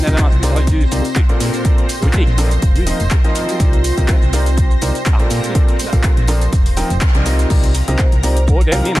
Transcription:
Already playing: ambient pad C4 F4, analog synth pad C5 A#6
0.07 fm bass C2, upright piano C3 C4 D#4 F4 A#4 D#5, kick, closed hi-hat, tambourine, shaker
0.18 kick, clap, closed hi-hat, tambourine, shaker
0.26 ambient pad G4
0.32 fm bass C2, shaker
0.43 upright piano C3 C4 D#4 F4 A#4 D5, ambient pad D5, open hi-hat, tambourine, shaker
0.56 closed hi-hat, tambourine, shaker
0.67 kick, closed hi-hat, tambourine, shaker
0.81 shaker
0.92 fm bass C2, upright piano C3 C4 D#4 F4 A#4 D5, open hi-hat, tambourine, shaker
1.04 closed hi-hat, tambourine, shaker
1.16 kick, clap, closed hi-hat, shaker
1.29 upright piano A#2 C4 F4 A4 A#4 D5, closed hi-hat, shaker
1.40 fm bass A#2, ambient pad A#4, open hi-hat, tambourine, shaker
1.53 closed hi-hat, tambourine, shaker
1.65 upright piano A#2 C4 F4 A4 A#4 D5, kick, closed hi-hat, tambourine, shaker
1.72 ambient pad F5
1.78 closed hi-hat, shaker
1.89 open hi-hat, tambourine, shaker
2.02 fm bass A#1, upright piano A#2 C4 F4 A4 A#4 F5, kick, closed hi-hat, tambourine, shaker
2.13 kick, clap, closed hi-hat, shaker
2.27 fm bass A#1, shaker
2.38 upright piano F3 C4 F4 A4 A#4 D5, open hi-hat, tambourine, shaker
2.51 closed hi-hat, tambourine, shaker
2.62 fm bass F1, ambient pad F4, kick, closed hi-hat, tambourine, shaker
2.76 fm bass D#1, open hi-hat, shaker
2.87 upright piano F3 C4 D#4 F4 A#4 D#5, open hi-hat, tambourine, shaker
3.00 fm bass F1, closed hi-hat, tambourine, shaker
3.11 kick, clap, closed hi-hat, shaker
3.24 upright piano F3 C4 D#4 F4 A#4 D#5, closed hi-hat, shaker
3.35 open hi-hat, tambourine, shaker
3.49 closed hi-hat, tambourine, shaker
3.60 fm bass C2, upright piano C3 C4 D#4 F4 A#4 D5, ambient pad C4, kick, closed hi-hat, tambourine, shaker
3.73 closed hi-hat, shaker
3.84 open hi-hat, tambourine, shaker
3.97 fm bass C2, upright piano C3 C4 D#4 F4 A#4 D#5, kick, closed hi-hat, tambourine, shaker
4.08 kick, clap, closed hi-hat, tambourine, shaker
4.13 ambient pad G4
4.22 fm bass C2, shaker
4.33 upright piano C3 C4 D#4 F4 A#4 D5, open hi-hat, tambourine, shaker
4.37 ambient pad D5
4.46 closed hi-hat, tambourine, shaker
4.57 kick, closed hi-hat, tambourine, shaker
4.71 shaker
4.81 fm bass C2, upright piano C3 C4 D#4 F4 A#4 D5, open hi-hat, tambourine, shaker
4.95 closed hi-hat, tambourine, shaker
5.06 kick, clap, closed hi-hat, shaker
5.19 upright piano A#2 C4 F4 A4 A#4 D5, closed hi-hat, shaker
5.30 fm bass A#2, ambient pad A#4, open hi-hat, tambourine, shaker
5.43 closed hi-hat, tambourine, shaker
5.52 upright piano A#2 C4 F4 A4 A#4 D5, ambient pad C6, kick, closed hi-hat, tambourine, shaker
5.68 closed hi-hat, shaker
5.80 open hi-hat, tambourine, shaker
5.93 fm bass A#1, upright piano A#2 C4 F4 A4 A#4 F5, kick, closed hi-hat, tambourine, shaker
6.03 kick, clap, closed hi-hat, tambourine, shaker
6.17 fm bass A#1, closed hi-hat, shaker
6.28 upright piano F3 C4 F4 A4 A#4 D5, open hi-hat, tambourine, shaker
6.41 closed hi-hat, tambourine, shaker
6.52 fm bass F1, kick, closed hi-hat, tambourine, shaker
6.66 fm bass D#1, open hi-hat, shaker
6.76 upright piano F3 C4 D#4 F4 A#4 G5, open hi-hat, tambourine, shaker
6.90 fm bass F1, closed hi-hat, tambourine, shaker
7.01 kick, clap, closed hi-hat, tambourine, shaker
7.15 fm bass C2, upright piano F3 C4 D#4 F4 A#4 D5, closed hi-hat, shaker
7.26 upright piano C3 C4 D#4 F4 A#4 D#5, open hi-hat, tambourine, shaker
7.39 closed hi-hat, tambourine, shaker
7.50 fm bass C2, upright piano C3 C4 D#4 F4 A#4 D5, analog synth pad A#4 A#5, kick, crash, shaker
7.64 closed hi-hat, shaker
7.75 open hi-hat, shaker
7.88 fm bass C2, upright piano C3 C4 D#4 F4 A#4 D#5, vibraphone C5, closed hi-hat, shaker
7.99 kick, clap, shaker
8.12 fm bass C2, closed hi-hat, shaker
8.23 upright piano C3 C4 D#4 F4 A#4 D5, vibraphone C5, open hi-hat, shaker
8.37 closed hi-hat, shaker
8.48 kick, shaker
8.61 closed hi-hat, shaker
8.72 fm bass C2, upright piano C3 C4 D#4 F4 A#4 F5, open hi-hat, shaker
8.85 closed hi-hat, shaker

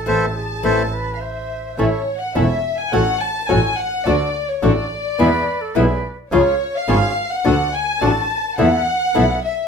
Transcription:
Already playing: flute A4
0.06 double bass A1, nylon-string guitar E3 A3 C4, bandoneon C4 E4 A4 C5 E5, violin section A5
0.34 flute G#4
0.63 double bass A1, nylon-string guitar E3 A3 C4, bandoneon C4 E4 A4 C5 E5, flute A4
0.93 flute B4
1.14 violin section F5
1.21 flute C5, violin section E5
1.78 double bass A1, nylon-string guitar E3 A3 C#4 E4, bandoneon C#4 E4 A4, violin section C#5
2.20 violin section F#5
2.34 double bass E1, nylon-string guitar E3 A3 C#4 E4, bandoneon C#4 E4 A4, violin section E5
2.78 violin section G#5
2.92 double bass A1, nylon-string guitar A3 C#4 F#4, bandoneon C#4 F#4 A4, violin section F#5
3.21 violin section A5
3.49 double bass A1, nylon-string guitar A3 C#4 F#4, bandoneon C#4 F#4 A4, violin section G#5
3.77 violin section F#5
4.05 double bass D2, nylon-string guitar D3 A3 D4 F#4, bandoneon D4 F#4 A4, violin section D5
4.49 violin section C#5
4.62 double bass A1, nylon-string guitar D3 A3 D4 F#4, bandoneon D4 F#4 A4, violin section D5
5.18 double bass E2, nylon-string guitar B2 E3 G#3 B3 E4, bandoneon B3 E4 G#4, flute B4
5.61 flute A4
5.75 double bass B1, nylon-string guitar B2 E3 G#3 B3 E4, bandoneon B3 E4 G#4, flute B4
6.32 double bass C#2, nylon-string guitar C#3 F3 G#3 C#4 F4, bandoneon C#4 F4 G#4, violin section C#5
6.75 violin section F5
6.88 double bass G#1, nylon-string guitar C#3 F3 G#3 C#4 F4, bandoneon C#4 F4 G#4
7.32 violin section F#5
7.44 double bass D2, nylon-string guitar D3 A3 D4 F#4, bandoneon D4 F#4 A4
7.74 violin section G#5
8.01 double bass A1, nylon-string guitar D3 A3 D4 F#4, bandoneon D4 F#4 A4, violin section A5
8.58 double bass E2, nylon-string guitar E3 A3 B3 E4, bandoneon B3 E4 A4, violin section F#5
9.14 double bass B1, nylon-string guitar E3 A3 B3 E4, bandoneon B3 E4 A4
9.44 violin section E5

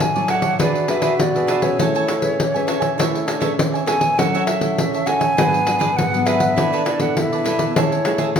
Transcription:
Already playing: trombone D4, cavaquinho F#4 A4 C#5 D5
0.00 nylon-string guitar A2, flute G#5, pandeiro
0.15 nylon-string guitar F#3 C#4 E4, cavaquinho A4 C#5 D5, pandeiro
0.28 cavaquinho F#4 A4 C#5 D5, flute F#5, pandeiro
0.42 cavaquinho A4 C#5 D5, pandeiro
0.59 nylon-string guitar E3 D4 G#4 B4, cavaquinho D4 G#4 B4 E5, trombone F#4, flute D5, pandeiro
0.76 pandeiro
0.88 cavaquinho D4 G#4 B4 E5, nylon-string guitar D4 G#4 B4, flute E5, pandeiro
1.02 cavaquinho D4 G#4 B4 E5, pandeiro
1.19 nylon-string guitar B2, flute D5, pandeiro
1.35 nylon-string guitar D4 G#4 B4, cavaquinho G#4 B4 E5, pandeiro
1.47 cavaquinho D4 G#4 B4 E5, pandeiro
1.61 nylon-string guitar C#4 G#4 B4, cavaquinho G#4 B4 E5, flute C#5, pandeiro
1.79 nylon-string guitar A3, trombone E4, cavaquinho A4 C#5 E5 G#5, pandeiro
1.95 cavaquinho A4 C#5 E5 G#5, pandeiro
2.07 cavaquinho A4 C#5 E5 G#5, pandeiro
2.22 nylon-string guitar C#4 G#4 B4, pandeiro
2.40 nylon-string guitar E3, trombone C#4, pandeiro
2.54 nylon-string guitar C#4 G#4 B4, cavaquinho C#5 E5 G#5, pandeiro
2.67 trombone C#4, cavaquinho A4 C#5 E5 G#5, pandeiro
2.80 cavaquinho C#5 E5 G#5, pandeiro
2.98 nylon-string guitar A3 C#4 G#4 B4, trombone E4, cavaquinho A4 C#5 E5 G#5, pandeiro
3.15 pandeiro
3.27 trombone D4, cavaquinho A4 C#5 E5 G#5, pandeiro
3.40 nylon-string guitar C#4 G#4 B4, cavaquinho A4 C#5 E5 G#5, pandeiro
3.59 nylon-string guitar E3, trombone C#4, pandeiro
3.74 cavaquinho C#5 E5 G#5, pandeiro
3.86 trombone B3, nylon-string guitar C#4 G#4 B4, cavaquinho A4 C#5 E5 G#5, flute G#5, pandeiro
4.00 cavaquinho C#5 E5 G#5, pandeiro
4.18 nylon-string guitar F#3 C#4 E4 A4, trombone C#4, cavaquinho F#4 A4 C#5 E5, flute F#5, pandeiro
4.34 cavaquinho F#4 A4 C#5 E5, pandeiro
4.47 cavaquinho F#4 A4 C#5 E5, flute E5, pandeiro
4.61 nylon-string guitar C#4 E4 A4, pandeiro
4.78 nylon-string guitar C#3, pandeiro
4.93 cavaquinho A4 C#5 E5, pandeiro
5.06 nylon-string guitar C#4 E4 A4, cavaquinho F#4 A4 C#5 E5, flute G#5, pandeiro
5.20 cavaquinho A4 C#5 E5, pandeiro
5.37 nylon-string guitar G#2 F#3 B3 D4, trombone B3, cavaquinho D4 G#4 B4 F#5, pandeiro
5.54 pandeiro
5.66 nylon-string guitar F#3 B3 D4, cavaquinho D4 G#4 B4 F#5, pandeiro
5.79 cavaquinho D4 G#4 B4 F#5, pandeiro
5.97 nylon-string guitar G#2, flute F#5, pandeiro
6.13 nylon-string guitar F#3 B3 D4, cavaquinho G#4 B4 F#5, pandeiro
6.26 cavaquinho D4 G#4 B4 F#5, flute E5, pandeiro
6.39 cavaquinho G#4 B4 F#5, pandeiro
6.56 nylon-string guitar E3 B3 D4 A4, trombone D4, cavaquinho E4 A4 B4 D5, pandeiro
6.72 cavaquinho E4 A4 B4 D5, pandeiro
6.85 cavaquinho E4 A4 B4 D5, flute D5, pandeiro
6.99 nylon-string guitar B3 D4 A4, flute F#5, pandeiro
7.17 nylon-string guitar B2, trombone E4, flute E5, pandeiro
7.32 cavaquinho A4 B4 D5, pandeiro
7.45 nylon-string guitar B3 D4 A4, cavaquinho E4 A4 B4 D5, pandeiro
7.58 cavaquinho A4 B4 D5, pandeiro
7.76 nylon-string guitar E3 A3 C#4 G#4, trombone E4, cavaquinho G#4 C#5 E5 A5, flute C#5, pandeiro
7.92 pandeiro
8.05 nylon-string guitar A3 C#4 G#4, cavaquinho G#4 C#5 E5 A5, pandeiro
8.18 cavaquinho G#4 C#5 E5 A5, pandeiro
8.36 pandeiro

